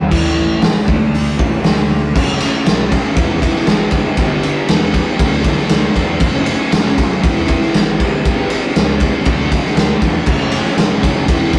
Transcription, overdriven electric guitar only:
0.10 0.59 A2 loud
0.10 0.60 E3 loud
0.10 0.62 A3 loud
0.60 0.82 A2 medium
0.60 0.82 E3 medium
0.85 1.37 D3 loud
0.85 1.37 A3 loud
0.85 1.37 D4 loud
1.37 1.63 A2 loud
1.37 1.62 E3 loud
1.37 1.62 A3 loud
1.62 2.14 D3 loud
1.62 2.14 A3 loud
1.62 2.15 D4 loud
2.14 2.39 F#2 medium
2.14 2.40 C#3 loud
2.14 2.40 F#3 loud
2.14 2.41 A3 loud
2.14 2.41 C#4 loud
2.41 2.63 F#2 loud
2.41 2.64 C#3 medium
2.41 2.65 F#3 medium
2.41 2.65 A3 medium
2.41 2.66 C#4 loud
2.65 2.88 F#2 medium
2.65 2.89 C#3 medium
2.65 2.90 F#3 medium
2.65 2.90 A3 medium
2.65 2.91 C#4 loud
2.89 3.14 F#2 medium
2.89 3.14 C#3 loud
2.89 3.15 F#3 medium
2.89 3.15 A3 medium
2.89 3.16 C#4 loud
3.14 3.39 E3 medium
3.14 3.40 G#3 medium
3.14 3.41 B3 loud
3.14 3.42 E4 loud
3.40 3.65 E3 medium
3.40 3.66 G#3 medium
3.40 3.66 B3 medium
3.40 3.66 E4 loud
3.67 3.91 E3 medium
3.67 3.91 G#3 loud
3.67 3.92 B3 medium
3.67 3.92 E4 loud
3.92 4.15 G2 loud
3.92 4.16 D3 loud
3.92 4.16 G3 loud
3.92 4.17 B3 loud
3.92 4.17 D4 loud
4.17 4.42 G2 loud
4.17 4.42 D3 loud
4.17 4.44 G3 loud
4.17 4.44 B3 loud
4.17 4.44 D4 loud
4.44 4.66 G2 medium
4.44 4.67 D3 medium
4.44 4.68 G3 loud
4.44 4.68 B3 medium
4.44 4.69 D4 medium
4.68 4.93 G2 medium
4.68 4.93 D3 loud
4.68 4.93 G3 loud
4.68 4.94 B3 loud
4.68 4.95 D4 loud
4.94 5.19 G2 medium
4.94 5.19 D3 loud
4.94 5.19 G3 loud
4.94 5.19 B3 loud
4.94 5.19 D4 loud
5.21 5.45 D3 loud
5.21 5.46 F#3 loud
5.21 5.46 A3 medium
5.21 5.47 D4 loud
5.46 5.70 D3 medium
5.46 5.72 F#3 medium
5.46 5.72 A3 loud
5.46 5.72 D4 medium
5.71 5.96 D3 medium
5.71 5.96 F#3 medium
5.71 5.97 A3 loud
5.71 5.98 D4 loud
5.97 6.21 D3 medium
5.97 6.21 F#3 medium
5.97 6.21 A3 medium
5.97 6.22 D4 loud
6.21 6.47 F#2 loud
6.21 6.48 C#3 loud
6.21 6.48 F#3 loud
6.21 6.49 A3 loud
6.21 6.49 C#4 loud
6.48 6.73 F#2 medium
6.48 6.72 C#3 medium
6.48 6.74 F#3 loud
6.48 6.73 A3 medium
6.48 6.74 C#4 loud
6.73 6.98 F#2 medium
6.73 6.98 C#3 medium
6.73 6.99 F#3 loud
6.73 6.99 A3 loud
6.73 7.00 C#4 loud
6.99 7.23 F#2 loud
6.99 7.22 C#3 loud
6.99 7.23 F#3 loud
6.99 7.23 A3 medium
6.99 7.24 C#4 medium
7.22 7.47 E3 medium
7.22 7.47 G#3 loud
7.22 7.47 B3 loud
7.22 7.48 E4 loud
7.48 7.72 E3 medium
7.48 7.73 G#3 medium
7.48 7.73 B3 medium
7.48 7.75 E4 loud
7.73 7.98 E3 loud
7.73 7.98 G#3 loud
7.73 7.98 B3 loud
7.73 7.99 E4 loud
7.99 8.23 G2 loud
7.99 8.24 D3 loud
7.99 8.24 G3 loud
7.99 8.25 B3 loud
7.99 8.26 D4 loud
8.24 8.49 G2 loud
8.24 8.50 D3 loud
8.24 8.50 G3 loud
8.24 8.51 B3 loud
8.24 8.52 D4 loud
8.50 8.72 G2 medium
8.50 8.73 D3 medium
8.50 8.74 G3 medium
8.50 8.75 B3 loud
8.50 8.76 D4 loud
8.74 8.99 G2 medium
8.74 9.00 D3 loud
8.74 9.01 G3 medium
8.74 9.01 B3 loud
8.74 9.02 D4 loud
9.00 9.25 G2 loud
9.00 9.24 D3 loud
9.00 9.26 G3 loud
9.00 9.25 B3 loud
9.00 9.25 D4 loud
9.25 9.51 D3 medium
9.25 9.53 F#3 medium
9.25 9.52 A3 loud
9.25 9.53 D4 loud
9.52 9.76 D3 medium
9.52 9.77 F#3 medium
9.52 9.77 A3 medium
9.52 9.78 D4 medium
9.77 10.00 D3 medium
9.77 10.01 F#3 medium
9.77 10.03 A3 medium
9.77 10.03 D4 loud
10.01 10.26 D3 medium
10.01 10.26 F#3 medium
10.01 10.27 A3 medium
10.01 10.27 D4 medium
10.27 10.51 F#2 medium
10.27 10.51 C#3 loud
10.27 10.51 F#3 loud
10.27 10.53 A3 loud
10.27 10.53 C#4 loud
10.52 10.77 F#2 loud
10.52 10.77 C#3 medium
10.52 10.78 F#3 medium
10.52 10.79 A3 loud
10.52 10.78 C#4 medium
10.78 11.03 F#2 loud
10.78 11.04 C#3 medium
10.78 11.04 F#3 loud
10.78 11.05 A3 loud
10.78 11.05 C#4 medium
11.04 11.28 F#2 medium
11.04 11.28 C#3 loud
11.04 11.28 F#3 loud
11.04 11.29 A3 loud
11.04 11.29 C#4 loud
11.29 11.54 E3 loud
11.29 11.54 G#3 loud
11.29 11.56 B3 loud
11.29 11.55 E4 loud
11.55 11.58 E3 medium

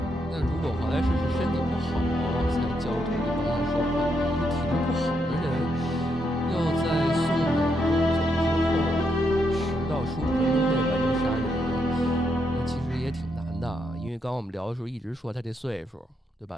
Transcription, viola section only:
0.00 0.12 G3 medium
0.73 1.61 C4 medium
1.65 2.87 B3 medium
2.87 3.17 A3 medium
3.18 4.71 D4 medium
4.71 5.32 C4 medium
5.33 6.55 B3 medium
6.54 7.44 E4 medium
7.46 7.77 D4 medium
7.77 8.97 E4 medium
8.99 9.61 G4 medium
10.23 11.41 C4 medium
11.45 12.65 B3 medium

